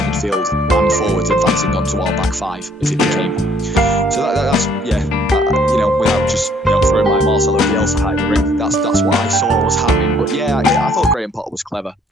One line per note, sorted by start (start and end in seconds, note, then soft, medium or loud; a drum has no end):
0.00 0.26 C#2 medium
0.00 0.18 D3 medium
0.00 0.18 F3 medium
0.00 0.18 A3 medium
0.00 0.65 A3 medium
0.00 0.18 D4 medium
0.00 0.66 D4 medium
0.00 0.66 F4 medium
0.00 0.66 A4 medium
0.00 0.28 F5 medium
0.15 closed hi-hat soft
0.32 0.69 D5 medium
0.32 closed hi-hat medium
0.52 1.00 D2 medium
0.68 2.95 A3 medium
0.68 2.95 D4 medium
0.68 2.95 F4 medium
0.68 2.96 A4 medium
0.68 0.92 C5 medium
0.68 kick loud
0.68 closed hi-hat medium
0.92 1.29 D5 medium
1.08 1.59 A1 medium
1.08 closed hi-hat medium
1.31 1.47 C5 medium
1.46 1.71 D3 medium
1.46 1.71 F3 medium
1.46 1.71 A3 medium
1.46 1.71 D4 medium
1.46 2.21 D5 medium
1.46 snare loud
1.46 closed hi-hat medium
1.68 2.23 C#2 medium
1.85 closed hi-hat medium
2.06 2.28 F3 soft
2.06 2.28 A3 soft
2.06 2.27 D4 soft
2.06 closed hi-hat soft
2.23 2.56 A1 medium
2.23 kick medium
2.23 closed hi-hat medium
2.62 closed hi-hat medium
2.82 3.30 D3 medium
2.82 snare soft
2.82 closed hi-hat soft
2.99 3.24 D3 medium
2.99 3.24 F3 medium
2.99 3.76 A3 soft
2.99 3.25 A3 medium
2.99 3.74 D4 soft
2.99 3.25 D4 medium
2.99 3.76 F4 soft
2.99 3.76 A4 medium
2.99 snare loud
2.99 closed hi-hat medium
3.38 3.71 A1 medium
3.38 closed hi-hat medium
3.59 closed hi-hat soft
3.75 4.09 G1 medium
3.75 4.00 G2 medium
3.75 4.01 G3 medium
3.75 6.77 A#3 medium
3.75 4.01 A#3 medium
3.75 6.78 D4 medium
3.75 4.01 D4 medium
3.75 6.78 G4 soft
3.75 6.78 A#4 medium
3.75 4.54 F5 medium
3.75 kick loud
3.75 closed hi-hat medium
4.15 closed hi-hat medium
4.36 4.68 G1 medium
4.36 closed hi-hat soft
4.52 4.77 G2 medium
4.52 4.77 G3 medium
4.52 4.78 A#3 medium
4.52 4.78 D4 medium
4.52 5.28 D5 medium
4.52 snare loud
4.52 closed hi-hat medium
4.91 5.24 D2 medium
4.91 kick medium
4.91 closed hi-hat medium
5.11 5.34 G3 soft
5.11 5.33 A#3 soft
5.11 5.33 D4 soft
5.29 5.51 G4 medium
5.29 kick medium
5.29 closed hi-hat medium
5.50 5.98 D2 medium
5.50 6.63 C5 medium
5.68 closed hi-hat medium
6.05 6.38 E1 medium
6.05 6.30 G2 medium
6.05 6.30 G3 medium
6.05 6.30 A#3 medium
6.05 6.31 D4 medium
6.05 snare loud
6.05 closed hi-hat medium
6.27 closed hi-hat soft
6.44 closed hi-hat medium
6.65 7.12 G1 medium
6.65 7.03 C5 medium
6.81 9.45 A#3 medium
6.81 9.46 D4 medium
6.81 9.46 G4 medium
6.81 9.46 A#4 medium
6.81 kick loud
6.81 closed hi-hat medium
7.06 7.58 G4 medium
7.20 7.71 D2 medium
7.20 closed hi-hat medium
7.59 7.83 G2 medium
7.59 7.83 G3 medium
7.59 7.84 A#3 medium
7.59 7.84 D4 medium
7.59 9.09 D4 medium
7.59 snare medium
7.59 closed hi-hat medium
7.80 8.36 E1 medium
7.97 kick medium
7.97 closed hi-hat medium
8.18 8.40 G3 soft
8.18 8.40 A#3 soft
8.18 8.39 D4 medium
8.18 closed hi-hat soft
8.36 8.68 D2 medium
8.36 kick medium
8.36 closed hi-hat medium
8.74 8.93 D5 medium
8.74 closed hi-hat medium
8.94 9.42 G2 medium
8.94 9.11 E5 medium
8.94 closed hi-hat soft
9.12 9.36 G2 medium
9.12 9.37 G3 medium
9.12 9.37 A#3 medium
9.12 9.37 D4 medium
9.12 9.31 F5 medium
9.12 snare loud
9.12 closed hi-hat medium
9.33 9.49 G5 medium
9.49 9.83 E1 medium
9.49 9.88 A#3 medium
9.49 9.87 D4 soft
9.49 9.88 G4 soft
9.49 9.89 A#4 medium
9.49 9.86 A5 medium
9.49 closed hi-hat medium
9.71 closed hi-hat soft
9.87 10.21 D2 medium
9.87 10.13 D3 medium
9.87 10.13 F3 medium
9.87 11.14 A3 medium
9.87 10.13 A3 medium
9.87 11.14 D4 medium
9.87 10.13 D4 medium
9.87 11.14 F4 medium
9.87 11.14 A4 medium
9.87 kick loud
9.87 closed hi-hat medium
10.27 snare soft
10.27 closed hi-hat medium
10.47 10.80 D2 medium
10.47 closed hi-hat soft
10.64 10.89 D3 medium
10.64 10.89 F3 medium
10.64 10.90 A3 medium
10.64 10.90 D4 medium
10.64 11.03 A5 loud
10.64 snare loud
10.64 closed hi-hat medium
11.03 11.14 A1 medium
11.03 11.14 G#5 medium
11.03 kick medium
11.03 closed hi-hat medium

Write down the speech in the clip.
midfield and forwards advancing onto our back five as it Yeah. became. So that, that, that's yeah, uh, you know, without just you know throwing my Marcelo Bielsa hat in the ring, that's that's what I saw was happening. But yeah, I, I thought Graham Potter was clever,